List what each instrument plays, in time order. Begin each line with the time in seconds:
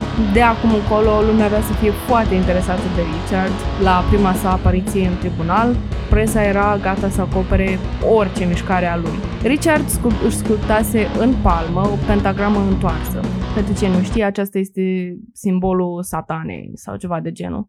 0.00 picked electric bass C#1, distorted electric guitar C#2 G#2 C#3, snare, crash
0.17 picked electric bass C#1, distorted electric guitar C#2 G#2 C#3, kick
0.34 picked electric bass C#1, distorted electric guitar C#2 G#2 C#3, kick, crash
0.51 distorted electric guitar C#2 G#2 C#3
0.68 picked electric bass C#1, distorted electric guitar C#2 G#2 C#3, snare, crash
0.86 picked electric bass A#1, distorted electric guitar C#2 G#2 C#3, kick
1.03 picked electric bass C#1, distorted electric guitar C#2 G#2 C#3, kick, crash
1.21 picked electric bass C#1, distorted electric guitar C#2 G#2 C#3, kick
1.39 picked electric bass C#1, distorted electric guitar C#2 G#2 C#3, snare, crash
1.56 picked electric bass C#1, distorted electric guitar C#2 G#2 C#3, kick
1.73 picked electric bass E1, distorted electric guitar E2 B2 E3, kick, crash
1.90 distorted electric guitar E2 B2 E3
2.08 picked electric bass E1, distorted electric guitar E2 B2 E3, snare, crash
2.25 picked electric bass C#1, distorted electric guitar E2 B2 E3, kick
2.43 picked electric bass E1, distorted electric guitar E2 B2 E3, kick, crash
2.60 picked electric bass E1, distorted electric guitar E2 B2 E3, kick
2.77 picked electric bass E1, distorted electric guitar E2 B2 E3, snare, crash
2.95 picked electric bass F#1, distorted electric guitar F#2 C#3 F#3, kick
3.12 picked electric bass F#1, distorted electric guitar F#2 C#3 F#3, crash
3.30 distorted electric guitar F#2 C#3 F#3
3.47 picked electric bass F#1, distorted electric guitar F#2 C#3 F#3, snare, crash
3.65 picked electric bass D#1, distorted electric guitar F#2 C#3 F#3, kick
3.82 picked electric bass F#1, distorted electric guitar F#2 C#3 F#3, kick, snare
3.99 picked electric bass F#1, distorted electric guitar F#2 C#3 F#3
4.16 picked electric bass F#1, distorted electric guitar F#2 C#3 F#3, snare
4.33 picked electric bass F#1, distorted electric guitar F#2 C#3 F#3, snare
4.51 picked electric bass C#1, distorted electric guitar C#2 G#2 C#3, kick, crash
4.68 picked electric bass C#1, distorted electric guitar C#2 G#2
4.87 picked electric bass C#1, distorted electric guitar C#2 G#2, snare, crash
5.04 picked electric bass C#1, distorted electric guitar C#2 G#2 C#3, kick
5.13 kick
5.21 picked electric bass C#1, distorted electric guitar C#2 G#2, kick, crash
5.39 picked electric bass C#1, distorted electric guitar C#2 G#2 C#3
5.56 picked electric bass A#1, distorted electric guitar C#2 G#2, snare, crash
5.74 picked electric bass C#1, distorted electric guitar C#2 G#2, kick
5.91 picked electric bass F#1, distorted electric guitar F#2 C#3 F#3, kick, crash
6.09 picked electric bass F#1, distorted electric guitar F#2 C#3
6.27 picked electric bass F#1, distorted electric guitar F#2 C#3, snare, crash
6.45 picked electric bass F#1, distorted electric guitar F#2 C#3 F#3, kick
6.53 kick
6.62 distorted electric guitar F#2 C#3, picked electric bass F#2, kick, crash
6.79 picked electric bass F#1, distorted electric guitar F#2 C#3 F#3
6.96 picked electric bass F#1, distorted electric guitar F#2 C#3, snare, crash
7.14 picked electric bass A#1, distorted electric guitar F#2 C#3, kick
7.31 picked electric bass B1, distorted electric guitar B2 F#3 B3, kick, crash
7.49 picked electric bass B1, distorted electric guitar B2 F#3
7.66 picked electric bass B1, distorted electric guitar B2 F#3, snare, crash
7.84 picked electric bass B1, distorted electric guitar B2 F#3 B3, kick
7.93 kick
8.01 picked electric bass B1, distorted electric guitar B2 F#3, kick, crash
8.16 picked electric bass B1, distorted electric guitar B2 F#3 B3
8.35 picked electric bass G#1, distorted electric guitar B2 F#3, snare, crash
8.52 picked electric bass A#1, distorted electric guitar A#2 F3 A#3, kick
8.70 picked electric bass A#1, distorted electric guitar A#2 F3 A#3, crash
8.87 picked electric bass A#1, distorted electric guitar A#2 F3
9.05 picked electric bass A#1, distorted electric guitar A#2 F3, snare, crash
9.22 picked electric bass A#1, distorted electric guitar A#2 F3 A#3, kick
9.32 kick
9.40 distorted electric guitar A#2 F3, picked electric bass A#2, kick, crash
9.57 picked electric bass A#1, distorted electric guitar A#2 F3 A#3
9.74 picked electric bass A#1, distorted electric guitar A#2 F3, snare, crash
9.92 picked electric bass D#2, distorted electric guitar A#2 F3, kick
10.10 picked electric bass C#1, distorted electric guitar C#2 G#2 C#3, kick, crash
10.28 picked electric bass C#1, distorted electric guitar C#2 G#2
10.45 picked electric bass C#1, distorted electric guitar C#2 G#2, snare, crash
10.62 picked electric bass C#1, distorted electric guitar C#2 G#2 C#3, kick
10.71 kick
10.80 picked electric bass C#1, distorted electric guitar C#2 G#2, kick, crash
10.98 picked electric bass C#1, distorted electric guitar C#2 G#2 C#3
11.14 picked electric bass A#1, distorted electric guitar C#2 G#2, snare, crash
11.32 picked electric bass C#1, distorted electric guitar C#2 G#2, kick
11.49 picked electric bass F#1, distorted electric guitar F#2 C#3 F#3, kick, crash
11.67 picked electric bass F#1, distorted electric guitar F#2 C#3
11.84 picked electric bass F#1, distorted electric guitar F#2 C#3, snare, crash
12.01 picked electric bass F#1, distorted electric guitar F#2 C#3 F#3, kick
12.11 kick
12.19 picked electric bass F#2, distorted electric guitar F#2 C#3, kick, crash
12.36 picked electric bass F#1, distorted electric guitar F#2 C#3 F#3
12.54 picked electric bass F#1, distorted electric guitar F#2 C#3, snare, crash
12.71 picked electric bass A#1, distorted electric guitar F#2 C#3, kick
12.88 picked electric bass B1, distorted electric guitar B2 F#3 B3, kick, crash
13.06 picked electric bass B1, distorted electric guitar B2 F#3
13.23 picked electric bass B1, distorted electric guitar B2 F#3, snare, crash
13.41 picked electric bass B1, distorted electric guitar B2 F#3 B3, kick
13.50 kick
13.58 picked electric bass B1, distorted electric guitar B2 F#3, kick, crash
13.75 picked electric bass B1, distorted electric guitar B2 F#3 B3
13.93 picked electric bass G#2, distorted electric guitar B2 F#3, snare, crash
14.09 picked electric bass A#1, distorted electric guitar A#2 F3 A#3, kick